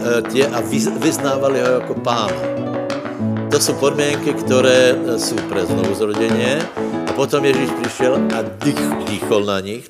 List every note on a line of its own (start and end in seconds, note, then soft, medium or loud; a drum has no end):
0.00 1.18 E3 medium
0.00 0.25 A3 soft
0.00 0.72 E4 medium
0.10 muted nylon-string guitar stroke soft
0.26 0.70 A3 soft
0.40 0.71 B2 soft
0.40 0.56 E3 soft
0.40 0.56 A3 soft
0.40 0.56 B3 soft
0.40 0.55 E4 soft
0.40 clap medium
0.57 0.72 E3 soft
0.57 0.72 A3 soft
0.57 0.71 B3 soft
0.57 0.71 E4 soft
0.57 clap soft
0.72 1.94 A3 medium
0.72 1.01 A4 soft
0.72 muted nylon-string guitar stroke medium
0.88 0.94 E3 soft
0.88 0.94 A3 soft
0.88 0.94 C#4 soft
0.88 0.95 E4 soft
0.88 1.32 E5 soft
0.95 0.98 E3 soft
0.95 0.98 A3 soft
0.95 0.99 C#4 soft
0.95 0.99 E4 medium
0.99 1.03 E3 medium
0.99 1.03 A3 medium
0.99 1.03 C#4 medium
0.99 1.04 E4 medium
0.99 1.18 B4 medium
0.99 clap medium
1.04 1.18 A2 medium
1.04 1.18 E3 medium
1.04 1.18 A3 medium
1.04 1.18 C#4 medium
1.04 1.17 E4 medium
1.18 1.34 A3 soft
1.18 1.94 C#4 soft
1.18 1.34 C#4 soft
1.18 1.33 E4 soft
1.18 1.47 C#5 medium
1.33 1.49 A2 medium
1.33 1.49 E3 medium
1.33 1.49 A3 medium
1.33 1.49 C#4 medium
1.33 1.48 E4 medium
1.33 1.41 E5 medium
1.41 1.49 D5 medium
1.49 1.64 A3 soft
1.49 1.64 C#4 soft
1.49 1.64 E4 soft
1.49 1.96 C#5 medium
1.64 1.94 E3 medium
1.64 muted nylon-string guitar stroke soft
1.64 clap medium
1.81 clap soft
1.96 2.88 B2 medium
1.96 3.19 F#4 soft
1.96 muted nylon-string guitar stroke medium
2.12 2.26 B4 soft
2.18 2.21 D3 soft
2.18 2.22 B3 soft
2.18 2.22 D4 soft
2.18 2.22 F#4 soft
2.22 2.26 D3 medium
2.22 2.26 B3 medium
2.22 2.27 D4 medium
2.22 2.27 F#4 medium
2.26 2.42 B2 medium
2.26 2.42 D3 medium
2.26 2.42 B3 medium
2.26 2.42 D4 medium
2.26 2.41 F#4 medium
2.26 2.72 C#5 medium
2.26 clap medium
2.42 2.57 B3 soft
2.42 3.18 D4 medium
2.42 2.57 D4 soft
2.42 2.57 F#4 soft
2.42 2.56 D5 medium
2.42 clap soft
2.57 2.73 B2 medium
2.57 2.73 D3 medium
2.57 2.73 B3 medium
2.57 2.73 D4 medium
2.57 2.72 F#4 medium
2.57 2.65 E5 medium
2.66 3.05 D5 medium
2.73 2.89 B3 soft
2.73 2.89 D4 soft
2.73 2.88 F#4 soft
2.73 3.20 C#5 medium
2.89 3.04 C#3 soft
2.89 muted nylon-string guitar stroke soft
2.89 clap medium
3.04 3.20 B2 medium
3.04 clap soft
3.19 4.44 A2 medium
3.19 3.35 A2 medium
3.19 3.36 E3 medium
3.19 3.36 A3 medium
3.19 4.45 C#4 soft
3.19 3.35 C#4 medium
3.19 3.35 E4 medium
3.36 3.51 A3 soft
3.36 3.51 C#4 soft
3.36 3.51 E4 soft
3.36 4.25 E4 soft
3.51 3.65 A4 medium
3.51 muted nylon-string guitar stroke medium
3.51 clap medium
3.65 4.14 E3 soft
3.65 3.82 A3 soft
3.65 3.82 C#4 soft
3.65 3.82 E4 soft
3.65 3.80 B4 medium
3.80 3.97 A2 medium
3.80 3.98 E3 medium
3.80 3.98 A3 medium
3.80 3.98 C#4 medium
3.80 3.97 E4 medium
3.80 3.86 C#5 medium
3.87 3.95 B4 medium
3.95 4.13 E4 soft
3.95 4.08 A4 medium
3.99 4.13 A3 soft
3.99 4.13 C#4 soft
4.09 4.40 A4 medium
4.14 4.45 E3 medium
4.14 muted nylon-string guitar stroke soft
4.14 clap medium
4.25 4.42 G#4 medium
4.29 4.45 A3 soft
4.29 4.44 C#4 soft
4.29 4.44 E4 soft
4.29 clap soft
4.41 5.66 A2 medium
4.41 5.67 A4 medium
4.45 4.60 A2 medium
4.45 4.89 E3 soft
4.45 4.60 E3 medium
4.45 4.60 B3 medium
4.45 5.21 C#4 soft
4.45 4.60 C#4 medium
4.45 4.59 E4 soft
4.45 4.60 E4 medium
4.60 4.76 B3 soft
4.60 4.76 C#4 soft
4.60 5.22 E4 soft
4.60 4.75 E4 soft
4.75 muted nylon-string guitar stroke soft
4.75 clap medium
4.91 5.37 E3 medium
4.91 5.06 B3 soft
4.91 5.06 C#4 soft
4.91 5.06 E4 soft
4.91 clap soft
5.06 5.21 A2 medium
5.06 5.21 E3 medium
5.06 5.22 B3 medium
5.06 5.21 C#4 medium
5.06 5.20 E4 medium
5.21 5.36 B3 soft
5.21 5.36 C#4 soft
5.21 5.31 C#4 soft
5.21 5.36 E4 soft
5.31 5.69 E4 soft
5.37 5.67 E3 soft
5.37 muted nylon-string guitar stroke soft
5.37 clap medium
5.53 5.69 B3 soft
5.53 5.68 C#4 soft
5.53 5.68 E4 soft
5.53 clap soft
5.68 5.83 A2 medium
5.68 5.84 C#3 medium
5.68 5.84 E3 medium
5.68 5.84 A3 medium
5.68 5.83 C#4 loud
5.68 5.83 A4 medium
5.84 5.99 E3 soft
5.84 5.99 A3 soft
5.84 5.99 C#4 soft
5.84 5.99 A4 soft
5.84 clap medium
5.99 muted nylon-string guitar stroke medium
6.14 6.29 E3 soft
6.14 6.29 A3 soft
6.14 6.29 C#4 medium
6.14 6.29 A4 medium
6.14 clap medium
6.29 6.45 A2 medium
6.29 6.45 C#3 medium
6.29 6.45 E3 medium
6.29 6.45 A3 medium
6.29 6.45 C#4 medium
6.29 6.43 A4 medium
6.29 clap medium
6.45 6.61 E3 medium
6.45 6.61 A3 soft
6.45 6.61 C#4 soft
6.45 6.60 A4 medium
6.45 clap soft
6.61 muted nylon-string guitar stroke medium
6.61 clap medium
6.77 6.90 E3 soft
6.77 6.92 A3 soft
6.77 6.92 C#4 medium
6.77 6.92 A4 medium
6.77 clap soft
6.92 7.07 E3 medium
6.92 7.07 B3 medium
6.92 7.08 E4 medium
6.92 7.06 G#4 medium
7.07 7.23 B3 soft
7.07 7.23 E4 soft
7.07 7.22 G#4 soft
7.07 clap medium
7.23 muted nylon-string guitar stroke medium
7.38 7.53 B3 soft
7.38 7.54 E4 medium
7.38 7.53 G#4 medium
7.53 7.68 E3 medium
7.53 7.69 B3 medium
7.53 7.68 E4 medium
7.53 7.67 G#4 medium
7.53 clap medium
7.68 7.83 B3 soft
7.68 7.83 E4 soft
7.68 7.84 G#4 medium
7.68 clap medium
7.84 muted nylon-string guitar stroke medium
7.84 clap medium
7.99 8.15 B3 medium
7.99 8.15 E4 medium
7.99 8.14 G#4 medium
7.99 clap soft
8.15 8.30 D3 medium
8.15 8.30 F#3 medium
8.15 8.30 A3 medium
8.15 8.30 D4 medium
8.15 8.29 F#4 medium
8.30 8.45 A3 soft
8.30 8.45 D4 soft
8.30 8.45 F#4 medium
8.30 clap medium
8.46 muted nylon-string guitar stroke medium
8.62 8.76 A3 soft
8.62 8.77 D4 medium
8.62 8.76 F#4 medium
8.62 clap medium
8.76 8.91 D3 medium
8.76 8.92 F#3 medium
8.76 8.92 A3 medium
8.76 8.92 D4 medium
8.76 8.91 F#4 medium
8.76 clap medium
8.92 9.07 A3 soft
8.92 9.07 D4 soft
8.92 9.07 F#4 medium
8.92 clap soft
9.07 muted nylon-string guitar stroke medium
9.07 clap medium
9.22 9.37 A3 soft
9.22 9.37 D4 medium
9.22 9.37 F#4 medium
9.22 clap soft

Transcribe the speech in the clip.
tě a vyznávali ho jako pána. To jsou podmínky, které jsou pre znovuzrodeně. A potom Ježíš přišel a dých, dýchol na nich.